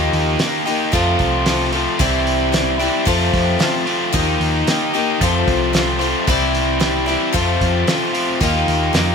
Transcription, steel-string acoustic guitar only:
Already playing: D#3 F3 A#3 D#4 G4 D#5
0.40 A#3 D#4 G4
0.44 D#5
0.66 A#3 D#4 G4 D#5
0.92 F3 C4 F4 A4 C5
1.46 C4 F4 A4 C5
1.72 F4 A4 C5
1.99 C4 E4 G4 D5
2.52 C4 E4 G4 D5
2.79 E4 G4 D5
3.05 F3 C4 F4 A4 C5
3.59 C4 F4 A4 C5
4.13 D#3 F3 A#3 D#4 G4 D#5
4.67 A#3 D#4 G4 D#5
4.94 A#3 D#4 G4 D#5
5.21 F3 C4 F4 A4 C5
5.73 C4 F4 A4
5.77 C5
5.99 F4 A4 C5
6.27 C4 E4 G4 D5
6.80 C4 E4 G4 D5
7.06 E4 G4 D5
7.33 F3 C4 F4 A4 C5
7.87 C4 F4 A4 C5
8.41 D#3 A#3 D#4 F4 G4
8.93 A#3 D#4 F4 G4

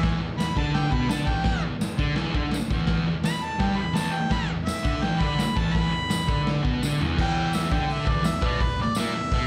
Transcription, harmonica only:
0.38 B5
0.57 A5
0.74 G5
0.93 B5
1.09 A5
1.27 G5
1.44 G5
3.25 B5
3.44 A5
3.61 G5
3.77 B5
3.95 A5
4.12 G5
4.31 B5
4.65 E5
5.03 G5
5.20 B5
5.57 A5
5.75 B5
7.21 G5
7.54 E5
7.72 G5
7.92 E5
8.09 D5
8.26 E5
8.46 D5
8.62 B4
8.81 D5
8.98 E5

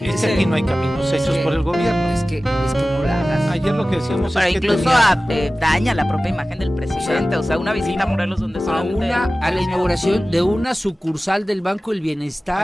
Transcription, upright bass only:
0.05 A#2
0.35 G2
0.64 F2
0.95 D#2
1.24 C#2
1.54 C2
1.71 muted upright bass stroke
1.83 A#1
2.13 G#1
2.43 A#1
2.73 C2
3.03 A#1
3.32 C2
3.62 G2
3.91 F2
4.20 D#2
4.50 D2
4.80 C2
5.10 A#1
5.40 A1
5.69 G#1
6.00 G1
6.29 A#1
6.59 C2
6.89 D#2
7.19 C2
7.48 D2
7.77 F2
8.06 G2
8.37 A2
8.55 muted upright bass stroke
8.66 F2
8.95 D#2
9.24 D2
9.55 C2
9.72 muted upright bass stroke
9.84 A1
10.01 muted upright bass stroke
10.12 G1
10.41 D2

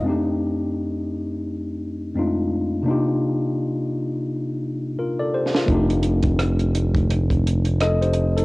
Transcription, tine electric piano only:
0.01 F2 G#3 C4
0.06 A3 D4 D#4 G4
2.14 F2 G#3 C4 D4 D#4
2.19 A3 F4
2.83 C3 A#3 D4
2.88 D#4 F4 G4
4.99 F4 A#4
5.19 A4 D5
5.34 G4 C5
5.56 F4 A#4
5.66 A3 C4 D4
5.72 D#4 G4
7.81 A4 D#5
8.02 G4 C5
8.37 D#4 A4

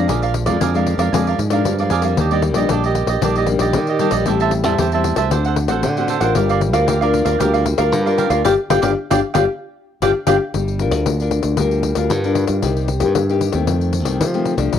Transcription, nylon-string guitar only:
Already playing: F3 G#3 D4
0.08 A#2
0.46 F3 G#3 D4
0.60 F2
0.74 F3 G#3 D4
0.98 F3 G#3 D4
1.13 A#2 F3 G#3 D4
1.50 F3 G#3 D4
1.65 F2
1.79 F3 G#3 D4
2.03 G3 A#3 D4
2.18 D#3
2.31 G3 A#3 D4
2.55 G3 A#3 D4
2.70 A#2 G3 A#3 D4
3.22 D#3 G3 A#3 D4
3.47 G3 A#3 D4
3.74 A#2
4.00 G3 A#3 D4
4.26 A2 G3 C4 E4
4.65 G3 C4 E4
4.79 E3
4.94 G3 C4 E4
5.17 A3 C4 F#4
5.32 D3
5.69 A3 C4 F#4
5.84 A2
5.98 A3 C4 F#4
6.22 D4 F4 A#4
6.37 G3
6.73 D4 F4 A#4
6.88 D3
7.02 D4 F4 A#4
7.26 D4 F4 A#4
7.41 G3 D4 F4 A#4
7.78 D4 F4 A#4
7.92 D3
8.06 D4 F4 A#4
8.30 D4 F4 A#4
8.45 D4 F4 G4
8.70 D4 F4 G4
8.82 D4 F4 G4
9.11 D4 F4 G4
9.34 D4 F4 G4
10.02 D4 F4 G4
10.28 D4 F4 G4
10.55 G3
10.80 D4 F4 A#4
11.06 D3
11.21 D4 F4 A#4
11.59 G3 D4 F4 A#4
11.96 D4 F4 A#4
12.11 D3
12.25 D4 F4 A#4
12.63 C3 A#3 D#4 G4
13.00 A#3 D#4 G4
13.15 G2
13.29 A#3 D#4 G4
13.53 D#3 A3 C4
13.68 F2
14.06 D#3 A3 C4
14.21 C3
14.34 D#3 A3 C4
14.58 F3 A3 D4
14.73 A#2

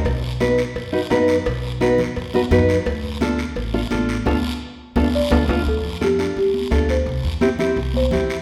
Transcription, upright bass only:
0.05 B1
0.75 F#2
1.10 F#2
1.46 B1
2.17 F#2
2.51 F#2
2.86 D2
3.56 A1
3.91 A1
4.26 D2
4.96 D2
5.31 D2
5.49 D2
5.66 D2
5.84 F2
6.36 D2
6.71 D2
7.06 C2
7.24 E2
7.76 C2
8.12 E2

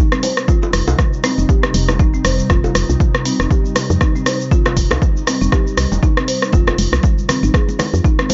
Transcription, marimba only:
Already playing: D#4
0.12 C4
0.23 C5
0.48 F4
0.63 F4
1.24 C4
1.38 D#4
1.49 G4
2.00 D#4
2.14 C4
2.25 C5
2.50 F4
2.64 F4
3.26 C4
3.40 D#4
3.51 G4
4.01 D#4
4.15 C4
4.26 C5
4.51 F4
4.66 F4
5.27 C4
5.41 D#4
5.52 G4
6.03 D#4
6.17 C4
6.28 C5
6.53 F4
6.67 F4
7.29 C4
7.43 D#4
7.54 G#4
8.04 D#4
8.19 C4
8.30 C5

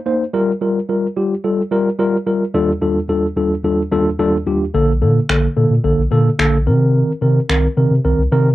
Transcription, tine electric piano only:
0.06 A#3 D#4 C5
0.34 G3 F4 A#4
0.61 G3 F4 A#4
0.89 G3 F4 A#4
1.16 G3 F4 G4
1.44 G3 F4 A4
1.71 G3 F4 A#4
1.99 G3 F4 A#4
2.26 G3 F4 A#4
2.54 D#2 G3 D4 F4 A4
2.81 D#2 G3 D4 F4 A4
3.09 D#2 G3 D4 F4 A4
3.36 D#2 G3 D4 F4 A4
3.64 D#2 G3 D4 F4 A4
3.91 D#2 G3 D4 F4 A4
4.19 D#2 G3 D4 F4 A4
4.46 D#2 G3 D4 F4 G4
4.74 D3 A#3 A4
5.02 D3 A#3 A4
5.29 D3 A#3 A4
5.56 D3 A#3 A4
5.84 D3 A#3 A4
6.12 D3 A#3 A4
6.39 D3 A#3 A4
6.67 D#3 C4 A#4
7.22 D#3 C4 A#4
7.49 D#3 C4 A#4
7.77 D#3 C4 A#4
8.04 D#3 C4 A#4
8.32 D#3 C4 A#4

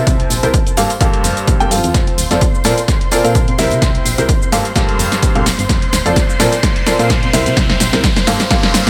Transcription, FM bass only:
0.07 C2
0.30 A#1
0.43 C2
0.77 G2
1.01 A#1
1.24 F1
1.47 A#1
1.71 G2
1.84 E2
1.94 F1
2.18 D1
2.31 F1
2.65 A#2
3.24 A#2
3.58 C2
3.71 C3
3.82 C2
4.05 A#1
4.18 C2
4.52 G2
4.76 A#1
4.99 F1
5.35 A#1
5.59 G1
5.69 F1
5.93 D1
6.06 F1
6.40 A#2
6.99 A#2
7.33 C2
7.46 C3
7.57 C2
7.80 A#1
7.93 C2
8.27 G2
8.87 C2

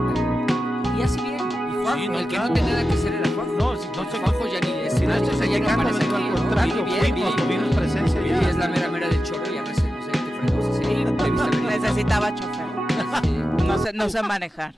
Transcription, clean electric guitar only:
Already playing: F#4
0.15 D#4
0.50 F#4
0.85 G#4
1.18 G#4
1.40 F#4
1.54 G#4
2.91 G#4
5.67 F#4
6.71 G#4
7.26 F#4
8.43 G#4
11.19 F#4
12.22 G#4
12.77 F#4
13.60 F#4

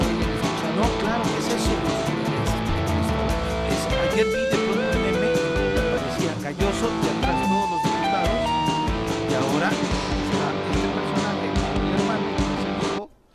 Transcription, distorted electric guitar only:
0.01 A2 E3 A3
0.22 A2 E3 A3
0.42 A2 E3 A3
0.62 A2 E3 A3
0.82 A2 E3 A3
1.03 A2 E3 A3
1.25 A2 E3 A3
1.45 A2 E3 A3
1.66 A2 E3 A3
1.85 A2 E3 A3
2.06 A2 E3 A3
2.26 A2 E3 A3
2.47 A2 E3 A3
2.68 A2 E3 A3
2.88 A2 E3 A3
3.09 A2 E3 A3
3.29 A2 E3 A3
3.90 C3 G3 C4
4.11 muted distorted electric guitar stroke
4.52 A2 E3 A3
4.93 E3 B3 E4
5.55 G3 D4 G4
5.75 A2 E3 A3
5.96 E3 B3 E4
6.17 A2 E3
6.59 A2 E3 A3
7.21 C3 G3 C4
7.42 muted distorted electric guitar stroke
7.84 A2 E3 A3
8.25 D#3 A#3 D#4
8.87 A2 E3 A3
9.49 G2 D3 G3
9.69 D3 A3 D4
9.90 G2 D3 G3
10.11 G2 D3 G3
10.31 G2 D3 G3
10.51 G2 D3 G3
10.70 G2 D3 G3
10.91 G2 D3 G3
11.12 G2 D3 G3
11.33 G2 D3 G3
11.54 G2 D3 G3
11.74 G2 D3 G3
11.96 G2 D3 G3
12.17 G2 D3 G3
12.37 G2 D3 G3
12.57 G2 D3 G3
12.79 G2 D3 G3

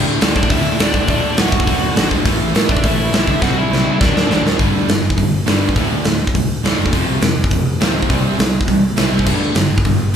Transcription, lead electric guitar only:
0.37 D4 D5
0.50 E4 E5
0.80 D4 D5
1.09 D4 D5
1.38 F#4 F#5
2.71 D4 D5
2.86 E4 E5
3.16 E4 E5
3.43 F#4 F#5
3.58 E4 E5
4.00 D4 D5

